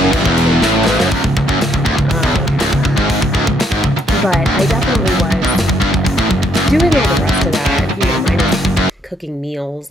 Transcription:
Already playing: picked electric bass F#1, distorted electric guitar F#2
0.12 picked electric bass G1, distorted electric guitar G2, kick, crash
0.24 picked electric bass E1, distorted electric guitar E2, kick
0.38 crash
0.62 picked electric bass A1, distorted electric guitar A2, snare
0.87 picked electric bass G#1, distorted electric guitar G#2, snare
0.99 picked electric bass F#1, distorted electric guitar F#2, snare
1.11 picked electric bass C#1, distorted electric guitar C#2, kick, open hi-hat
1.24 picked electric bass C#1, distorted electric guitar C#2, kick
1.37 picked electric bass C#1, distorted electric guitar C#2, kick
1.48 picked electric bass F#1, distorted electric guitar F#2, kick
1.60 picked electric bass C#1, distorted electric guitar C#2, snare, open hi-hat
1.74 picked electric bass C#1, distorted electric guitar C#2, kick
1.85 picked electric bass D1, distorted electric guitar D2, kick
1.97 picked electric bass C#1, distorted electric guitar C#2, kick
2.10 picked electric bass C#1, distorted electric guitar C#2, kick, open hi-hat
2.23 picked electric bass E1, distorted electric guitar E2, kick
2.35 picked electric bass C#1, distorted electric guitar C#2, kick
2.47 picked electric bass C#1, distorted electric guitar C#2, kick
2.59 picked electric bass C#1, distorted electric guitar C#2, snare, open hi-hat
2.72 picked electric bass C#1, distorted electric guitar C#2, kick
2.83 picked electric bass C#1, distorted electric guitar C#2, kick
2.96 picked electric bass G#1, distorted electric guitar G#2, kick
3.10 kick, open hi-hat
3.21 picked electric bass C#1, distorted electric guitar C#2, kick
3.34 picked electric bass C#1, distorted electric guitar C#2, kick
3.46 picked electric bass C#1, distorted electric guitar C#2, kick
3.58 muted picked electric bass stroke, muted distorted electric guitar stroke, snare, open hi-hat
3.71 picked electric bass G#1, distorted electric guitar G#2, kick
3.84 picked electric bass C#1, distorted electric guitar C#2, kick
3.94 muted picked electric bass stroke, muted distorted electric guitar stroke
4.09 picked electric bass G1, distorted electric guitar G2, kick, open hi-hat
4.20 muted picked electric bass stroke, muted distorted electric guitar stroke
4.33 picked electric bass C#1, distorted electric guitar C#2, kick
4.46 picked electric bass D1, distorted electric guitar D2, kick
4.57 picked electric bass C#1, distorted electric guitar C#2, snare, open hi-hat
4.71 picked electric bass C#1, distorted electric guitar C#2, kick
4.83 picked electric bass C#1, distorted electric guitar C#2, kick
4.94 picked electric bass C#1, distorted electric guitar C#2, kick
5.08 picked electric bass F#1, distorted electric guitar F#2, kick, open hi-hat
5.20 picked electric bass F#1, distorted electric guitar F#2, kick
5.31 picked electric bass F#1, distorted electric guitar F#2, kick
5.43 picked electric bass B1, distorted electric guitar B2, kick
5.55 picked electric bass F#1, distorted electric guitar F#2, open hi-hat
5.59 snare
5.68 picked electric bass F#1, distorted electric guitar F#2, kick
5.80 picked electric bass G1, distorted electric guitar G2, kick
5.93 picked electric bass F#1, distorted electric guitar F#2, kick
6.05 picked electric bass F#1, distorted electric guitar F#2, kick, open hi-hat
6.18 picked electric bass A1, distorted electric guitar A2, kick
6.30 picked electric bass F#1, distorted electric guitar F#2, kick
6.43 picked electric bass F#1, distorted electric guitar F#2, kick
6.55 picked electric bass F#1, distorted electric guitar F#2, snare, open hi-hat
6.68 picked electric bass F#1, distorted electric guitar F#2, kick
6.80 picked electric bass F#1, distorted electric guitar F#2, kick
6.92 picked electric bass C#2, distorted electric guitar C#3, kick
7.05 kick, open hi-hat
7.17 picked electric bass F#1, distorted electric guitar F#2, kick
7.29 picked electric bass F#1, distorted electric guitar F#2, kick
7.41 picked electric bass F#1, distorted electric guitar F#2, kick
7.52 muted picked electric bass stroke, muted distorted electric guitar stroke, snare, open hi-hat
7.66 picked electric bass C#2, distorted electric guitar C#3, kick
7.78 picked electric bass F#1, distorted electric guitar F#2, kick
7.90 muted picked electric bass stroke, muted distorted electric guitar stroke
8.03 picked electric bass C2, distorted electric guitar C3, kick, open hi-hat
8.14 muted distorted electric guitar stroke, muted picked electric bass stroke
8.26 picked electric bass F#1, distorted electric guitar F#2, kick
8.39 picked electric bass G1, distorted electric guitar G2, kick
8.52 picked electric bass F#1, distorted electric guitar F#2, snare, open hi-hat
8.65 picked electric bass F#1, distorted electric guitar F#2, kick
8.77 picked electric bass F#1, distorted electric guitar F#2, kick

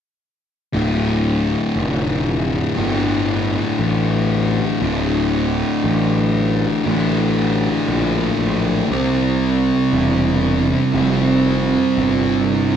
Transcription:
0.73 picked electric bass D1, distorted electric guitar D2 A2 D3
1.75 picked electric bass F1
2.76 picked electric bass G1, distorted electric guitar D2 A2 D3
3.79 picked electric bass A1
4.81 picked electric bass D1, distorted electric guitar D2 A2 D3
5.84 picked electric bass A1
6.86 picked electric bass A1, distorted electric guitar D2 A2 D3
7.88 picked electric bass A#1
8.39 picked electric bass A#1
8.90 picked electric bass C2, distorted electric guitar C3 G3 C4
9.93 picked electric bass E1
10.93 picked electric bass F1, distorted electric guitar C3 G3 C4
11.97 picked electric bass G1

